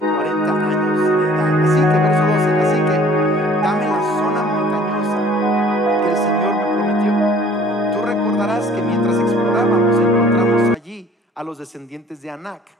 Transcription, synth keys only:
X:1
M:4/4
L:1/16
Q:1/4=67
K:G#dor
V:1 name="Synth keys"
[GB]3 z4 z f8 | g b c'6 f2 e6 | d6 c8 z2 |]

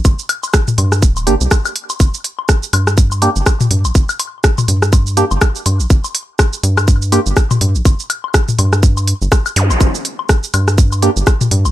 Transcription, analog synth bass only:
X:1
M:4/4
L:1/16
Q:"Swing 16ths" 1/4=123
K:Gm
V:1 name="Analog synth bass" clef=bass
G,,, z4 z G,,2 D,,,2 G,,, C,, z4 | G,,, z4 z G,,4 z G,,, z2 G,, B,,, | G,,, z4 z G,,4 z G,,, z2 G,, B,,, | G,,, z4 z G,,4 z G,,, z2 G,, B,,, |
G,,, z4 z G,,4 z G,,, z2 G,, B,,, | G,,, z4 z G,,4 z G,,, z2 G,, B,,, |]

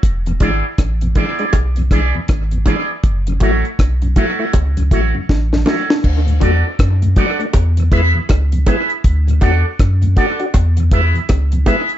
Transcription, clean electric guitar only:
X:1
M:4/4
L:1/16
Q:"Swing 16ths" 1/4=80
K:Emix
V:1 name="Clean electric guitar"
z2 [B,EGd] z3 [B,EGd] [B,EGd] z2 [B,EGd] z3 [B,EGd] z | z2 [A,EFc] z3 [A,EFc] [A,EFc] z2 [A,EFc] z3 [A,EFc] z | z2 [DFAd] z3 [DFAd] z3 [EGBe] z3 [EGBe] z | z2 [DFAd] z3 [DFAd] z3 [EGBe] z3 [EGBe] z |]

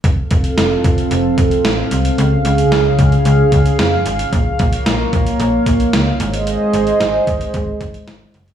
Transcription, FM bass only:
X:1
M:4/4
L:1/8
Q:1/4=112
K:Fphr
V:1 name="FM bass" clef=bass
F,,, F,,, F,,, F,,, F,,, F,,, =A,,, C,, | D,, D,, D,, D,, D,, D,, F,, A,,, | B,,, B,,, B,,, B,,, B,,, B,,, D,, A,,,- | A,,, A,,, A,,, A,,, A,,, A,,, A,,, G,,, |]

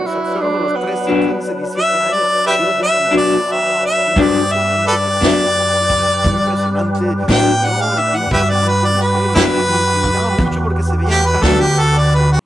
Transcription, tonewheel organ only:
X:1
M:12/8
L:1/8
Q:3/8=58
K:Glyd
V:1 name="Tonewheel organ"
[F,DB]12 | [G^G=c] [D=GB]8- [DGB]3 | [FGB]12 |]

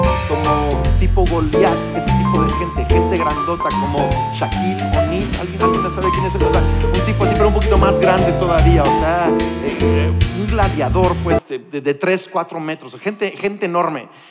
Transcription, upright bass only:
X:1
M:4/4
L:1/8
Q:"Swing" 1/4=147
K:Bblyd
V:1 name="Upright bass" clef=bass
F,,2 C,,2 F,,,2 (3A,,, F,,, D,,, | B,,,2 C,,2 D,,2 E,,2 | F,, z (3G,, F,, D,, A,,2 G,,2 | (3F,, D,, B,,, E,,2 D,,2 C,,2 |
F,,,2 A,,,2 C,,2 D,,2 | B,,,2 C,, z D,,2 E,, z | F,,2 B,,2 A,,2 E,,2 |]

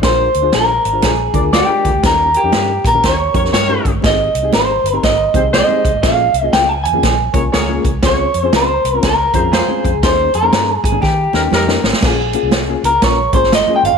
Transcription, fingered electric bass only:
X:1
M:4/4
L:1/16
Q:"Swing" 1/4=120
K:Bbdor
V:1 name="Fingered electric bass" clef=bass
B,,,2 =D,,2 B,,,2 A,,,2 B,,,2 D,,3 z D,, D,, | E,,3 F,, G,,2 B,,2 E,,2 F,,2 G,,2 G,,,2 | A,,,2 C,,2 A,,,2 G,,,2 A,,,2 C,,3 z C,, A,,, | B,,,2 C,,2 D,,2 F,,2 B,,,2 C,,2 D,,2 C,,2 |
D,,2 F,,2 D,,2 C,,2 z2 F,,3 z F,, D,, | E,,2 F,,2 G,,2 A,,2 E,2 E,,2 F,,2 A,,, z | B,,,3 C,,3 D,,2 B,,,2 A,,,3 z G,,, G,,, |]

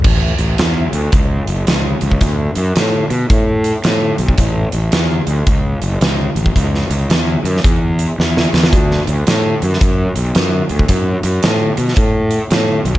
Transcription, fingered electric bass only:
X:1
M:4/4
L:1/8
Q:"Swing" 1/4=111
K:A
V:1 name="Fingered electric bass" clef=bass
A,,, A,,, E,, D,, C,, F,,, C,, C,, | D,, F,, A,, B,, A,,2 A,, B,,, | A,,, A,,, E,, D,, C,, F,,, C,, A,,, | C,, C,, E,, F,, E,,2 E,, E,, |
D,, D,, A,, F,, F,, B,,, F,, D,, | F,, F,, A,, B,, A,,2 A,, B,,, |]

